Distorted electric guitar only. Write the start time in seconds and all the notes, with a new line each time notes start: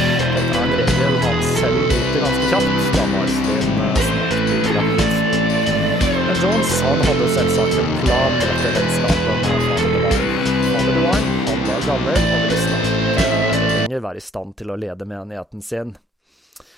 Already playing: E2 B2 E3
1.90 C3 G3 C4
3.95 A2 E3 A3
5.99 F2 C3
6.03 F3
8.04 E2 B2 E3
10.09 C3 G3 C4
12.16 A2 E3 A3